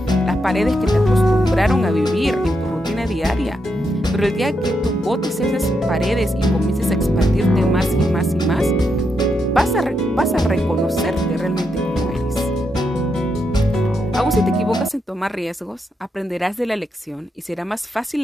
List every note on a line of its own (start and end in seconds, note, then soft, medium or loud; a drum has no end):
0.05 0.67 C#2 medium
0.05 0.84 C#3 medium
0.05 0.33 F#3 medium
0.05 0.33 B3 medium
0.05 1.61 D#4 medium
0.05 0.33 E4 medium
0.05 1.62 B4 medium
0.05 kick medium
0.05 cross-stick medium
0.05 closed hi-hat soft
0.09 1.64 D#5 medium
0.09 1.65 F#5 medium
0.28 0.49 C#4 medium
0.28 closed hi-hat soft
0.47 1.03 F#3 medium
0.47 1.03 B3 medium
0.47 0.88 D#4 medium
0.47 closed hi-hat soft
0.67 0.85 G#1 medium
0.67 kick medium
0.67 closed hi-hat soft
0.86 1.05 G#1 medium
0.86 1.64 G#2 medium
0.86 1.07 G#4 loud
0.86 kick medium
0.86 cross-stick medium
0.86 closed hi-hat soft
1.06 1.68 G#1 medium
1.06 1.43 F#3 medium
1.06 1.43 B3 medium
1.06 1.43 E4 medium
1.06 1.47 F#4 loud
1.06 closed hi-hat soft
1.26 closed hi-hat soft
1.45 2.22 B3 medium
1.45 1.64 E4 medium
1.45 2.22 E4 medium
1.45 kick medium
1.45 cross-stick medium
1.45 closed hi-hat soft
1.63 2.25 F#2 medium
1.63 2.43 F#3 medium
1.63 2.43 A3 soft
1.63 2.41 E4 soft
1.63 1.86 F#4 loud
1.63 2.43 B4 soft
1.63 kick medium
1.63 closed hi-hat soft
1.69 2.45 G#5 medium
1.85 2.27 G#4 medium
1.85 closed hi-hat soft
2.05 cross-stick medium
2.05 closed hi-hat soft
2.25 2.44 C#2 medium
2.25 2.82 B3 medium
2.25 2.82 C#4 medium
2.25 2.47 F#4 medium
2.25 2.82 G#4 medium
2.25 kick medium
2.25 closed hi-hat soft
2.42 2.64 E2 medium
2.42 3.23 E3 medium
2.42 3.21 E4 soft
2.42 3.05 E4 medium
2.42 3.22 B4 soft
2.42 3.23 C#5 soft
2.42 kick medium
2.42 closed hi-hat soft
2.48 3.24 G#5 medium
2.65 3.20 B1 medium
2.65 closed hi-hat soft
2.85 3.12 B3 medium
2.85 3.12 C#4 medium
2.85 3.12 G#4 medium
2.85 cross-stick medium
2.85 closed hi-hat soft
3.05 kick medium
3.05 closed hi-hat soft
3.24 3.84 B1 medium
3.24 4.02 B2 medium
3.24 3.50 A3 medium
3.24 3.50 D#4 medium
3.24 3.50 G#4 medium
3.24 kick medium
3.24 cross-stick medium
3.24 closed hi-hat medium
3.44 closed hi-hat soft
3.64 4.03 A3 medium
3.64 4.03 D#4 medium
3.64 4.04 G#4 medium
3.64 closed hi-hat soft
3.83 4.02 F#2 medium
3.83 4.10 D#3 soft
3.83 4.10 A3 soft
3.83 4.11 C#4 soft
3.83 kick soft
3.83 closed hi-hat soft
4.04 4.81 F#2 medium
4.04 4.22 F#2 medium
4.04 kick medium
4.04 cross-stick medium
4.04 closed hi-hat medium
4.23 4.84 F#2 medium
4.23 4.60 A3 medium
4.23 4.60 D#4 medium
4.23 4.43 G#4 medium
4.23 4.60 G#4 medium
4.23 closed hi-hat soft
4.44 4.57 A4 medium
4.44 closed hi-hat soft
4.58 4.70 B4 medium
4.63 5.39 B3 medium
4.63 5.39 C#4 medium
4.63 5.39 G#4 medium
4.63 kick soft
4.63 cross-stick medium
4.63 closed hi-hat soft
4.71 4.83 A4 medium
4.83 5.43 E2 medium
4.83 5.60 E3 medium
4.83 5.41 F#3 soft
4.83 5.41 G#3 soft
4.83 5.41 C#4 soft
4.83 5.03 G#4 medium
4.83 kick medium
4.83 closed hi-hat medium
5.03 5.22 A4 medium
5.03 closed hi-hat soft
5.23 5.42 B4 medium
5.23 cross-stick medium
5.23 closed hi-hat soft
5.42 5.61 B1 medium
5.42 5.60 F#3 soft
5.42 5.60 G#3 soft
5.42 5.99 B3 medium
5.42 5.60 C#4 soft
5.42 5.99 C#4 medium
5.42 5.99 G#4 medium
5.42 5.62 C5 medium
5.42 kick soft
5.42 closed hi-hat soft
5.62 5.81 B1 medium
5.62 6.40 B2 medium
5.62 5.82 C#5 medium
5.62 kick medium
5.62 closed hi-hat medium
5.82 6.42 B1 medium
5.82 5.94 E5 medium
5.82 closed hi-hat soft
6.02 6.28 B3 medium
6.02 6.29 C#4 medium
6.02 6.29 G#4 medium
6.02 cross-stick medium
6.02 closed hi-hat soft
6.22 kick soft
6.22 closed hi-hat soft
6.41 7.03 C#2 medium
6.41 7.19 C#3 medium
6.41 6.67 F#3 medium
6.41 6.79 G#3 soft
6.41 6.67 B3 medium
6.41 6.79 D#4 soft
6.41 6.67 E4 medium
6.41 6.79 E4 medium
6.41 6.79 G#4 medium
6.41 kick medium
6.41 cross-stick medium
6.41 closed hi-hat medium
6.61 closed hi-hat soft
6.81 7.37 F#3 medium
6.81 6.99 F#3 soft
6.81 7.38 B3 medium
6.81 7.01 C#4 soft
6.81 7.01 D#4 soft
6.81 7.38 E4 medium
6.81 7.00 F#4 medium
6.81 closed hi-hat soft
7.00 7.20 G#1 medium
7.00 7.95 E3 soft
7.00 7.96 F#3 soft
7.00 7.57 B3 medium
7.00 7.56 F#4 medium
7.00 7.57 G#4 medium
7.00 7.56 B4 medium
7.00 kick soft
7.00 closed hi-hat soft
7.20 7.39 G#1 medium
7.20 7.98 G#2 soft
7.20 kick medium
7.20 cross-stick medium
7.20 closed hi-hat medium
7.40 8.00 G#1 medium
7.40 7.77 F#3 medium
7.40 7.77 B3 medium
7.40 7.77 E4 medium
7.40 closed hi-hat soft
7.61 8.16 C#4 medium
7.61 8.16 F#4 medium
7.61 8.00 G#4 medium
7.61 8.16 C#5 medium
7.61 closed hi-hat soft
7.80 8.56 D4 medium
7.80 8.56 G#4 medium
7.80 8.56 C#5 medium
7.80 kick soft
7.80 cross-stick medium
7.80 closed hi-hat soft
7.99 8.59 E2 medium
7.99 9.54 D3 soft
7.99 8.77 E3 medium
7.99 8.39 F#3 soft
7.99 8.37 G#3 soft
7.99 8.37 D4 soft
7.99 8.37 E4 soft
7.99 8.37 G#4 medium
7.99 kick medium
7.99 closed hi-hat medium
8.20 closed hi-hat soft
8.39 8.59 F#3 soft
8.39 8.59 C#4 soft
8.39 8.59 D4 soft
8.39 8.59 F#4 soft
8.39 cross-stick medium
8.39 closed hi-hat soft
8.59 8.78 B1 medium
8.59 9.15 B3 medium
8.59 9.16 D4 medium
8.59 9.15 F#4 medium
8.59 9.16 G#4 medium
8.59 9.15 G#4 medium
8.59 9.15 B4 medium
8.59 9.16 C#5 medium
8.59 kick soft
8.59 closed hi-hat soft
8.79 8.97 B1 medium
8.79 9.56 B2 medium
8.79 kick medium
8.79 closed hi-hat medium
8.98 9.58 B1 medium
8.98 closed hi-hat soft
9.18 9.58 C#4 medium
9.18 9.56 D4 medium
9.18 9.75 F#4 medium
9.18 9.57 G#4 medium
9.18 9.59 G#4 medium
9.18 9.57 C#5 medium
9.18 9.75 C#5 medium
9.18 cross-stick medium
9.18 closed hi-hat soft
9.38 kick soft
9.38 closed hi-hat soft
9.57 10.18 A1 medium
9.57 10.35 A3 medium
9.57 9.96 B3 soft
9.57 9.83 C#4 medium
9.57 9.85 C#4 soft
9.57 9.96 E4 soft
9.57 9.84 G#4 medium
9.57 9.96 G#4 soft
9.57 9.84 B4 medium
9.57 9.96 B4 medium
9.57 kick medium
9.57 cross-stick medium
9.57 closed hi-hat medium
9.78 closed hi-hat soft
9.98 10.18 A3 soft
9.98 10.37 C#4 medium
9.98 10.17 C#4 soft
9.98 10.18 E4 soft
9.98 10.37 G#4 medium
9.98 10.17 A4 medium
9.98 10.38 B4 medium
9.98 closed hi-hat soft
10.17 10.36 E2 medium
10.17 10.35 G#3 soft
10.17 10.35 B3 soft
10.17 10.36 C#4 soft
10.17 10.73 D#4 medium
10.17 10.73 D#5 medium
10.17 kick soft
10.17 closed hi-hat soft
10.37 10.56 E2 medium
10.37 11.14 E3 medium
10.37 kick medium
10.37 cross-stick medium
10.37 closed hi-hat medium
10.56 11.17 E2 medium
10.56 10.93 C#4 medium
10.56 10.93 G#4 medium
10.56 10.94 B4 medium
10.56 closed hi-hat soft
10.77 11.33 E4 medium
10.77 11.33 B4 medium
10.77 11.33 C#5 medium
10.77 11.33 E5 medium
10.77 closed hi-hat soft
10.97 11.73 B3 medium
10.97 11.73 C#4 medium
10.97 11.73 G#4 medium
10.97 kick soft
10.97 cross-stick medium
10.97 closed hi-hat soft
11.16 11.76 E1 medium
11.16 11.94 E3 medium
11.16 12.70 F#3 soft
11.16 12.71 G#3 soft
11.16 12.71 C#4 soft
11.16 kick medium
11.16 closed hi-hat medium
11.37 closed hi-hat soft
11.57 cross-stick medium
11.57 closed hi-hat soft
11.76 11.95 B1 medium
11.76 12.32 B3 medium
11.76 12.33 C#4 medium
11.76 12.33 G#4 medium
11.76 12.13 B4 medium
11.76 kick soft
11.76 closed hi-hat soft
11.96 12.14 B1 loud
11.96 12.73 B2 medium
11.96 kick medium
11.96 closed hi-hat medium
12.15 12.75 B1 loud
12.15 12.34 G#4 soft
12.15 closed hi-hat soft
12.35 12.62 B3 medium
12.35 12.62 C#4 medium
12.35 12.62 G#4 medium
12.35 12.91 C#5 medium
12.35 cross-stick medium
12.35 closed hi-hat soft
12.55 kick soft
12.55 closed hi-hat soft
12.74 13.34 C#2 medium
12.74 13.52 C#3 medium
12.74 13.11 B3 medium
12.74 13.11 E4 medium
12.74 13.11 F#4 medium
12.74 kick medium
12.74 cross-stick medium
12.74 closed hi-hat medium
12.95 14.29 E3 soft
12.95 14.29 F#3 soft
12.95 14.29 B3 soft
12.95 13.32 B4 medium
12.95 closed hi-hat soft
13.14 13.53 B3 medium
13.14 13.54 E4 medium
13.14 13.54 F#4 medium
13.14 closed hi-hat soft
13.34 13.53 G#1 medium
13.34 13.54 G#4 medium
13.34 kick soft
13.34 closed hi-hat soft
13.54 13.72 G#1 medium
13.54 14.31 G#3 medium
13.54 14.10 C#5 medium
13.54 kick medium
13.54 cross-stick medium
13.54 closed hi-hat medium
13.73 14.35 G#1 medium
13.73 14.10 B3 medium
13.73 14.10 E4 medium
13.73 14.10 F#4 medium
13.73 closed hi-hat medium
13.94 closed hi-hat soft
14.13 14.88 B3 medium
14.13 14.88 E4 medium
14.13 14.88 A4 medium
14.13 14.50 F#5 medium
14.13 kick soft
14.13 cross-stick medium
14.13 closed hi-hat soft
14.32 14.88 F#2 medium
14.32 14.88 F#3 medium
14.32 14.59 G#3 soft
14.32 14.59 A3 soft
14.32 14.59 B3 soft
14.32 14.59 E4 medium
14.32 kick medium
14.32 closed hi-hat medium
14.53 14.72 D#5 medium
14.53 closed hi-hat soft
14.73 14.88 E5 medium
14.73 cross-stick medium
14.73 closed hi-hat soft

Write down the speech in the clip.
las paredes que te acostumbraron a vivir en tu rutina diaria. Pero el día que tú botes esas paredes y comiences a expandirte más y más y más, vas a, vas a reconocerte realmente como eres. Aun si te equivocas en tomar riesgos, aprenderás de la lección y será más fácil